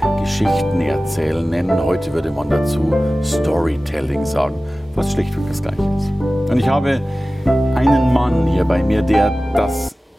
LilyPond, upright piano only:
<<
  \new Staff \with { instrumentName = "Upright piano" } { \time 3/4 \key c \major \tempo 4 = 73 << { a''8 g''4. e''4 | d''8 c''8 d''2~ | d''2 r4 | e''8 a''4. g''8 f''8 | } \\ { d''8 <b' d''>4. <a' b'>4 | <f' a'>4 <f' a'>2~ | <f' a'>2 r4 | g'8 e''4. r8 aes'8 | } >> }
  \new Staff \with { instrumentName = "Upright piano" } { \time 3/4 \key c \major g8 d'8 g'4 d'4 | d8 a8 d4 a4 | g8 d'8 g8 <d' b'>8 <g g''>4 | c8 c'8 e8 c'4 c'8 | }
>>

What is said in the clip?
Geschichten erzählen nennen, heute würde man dazu Storytelling sagen, was schlichtweg das gleiche ist. Und ich habe einen Mann hier bei mir, der das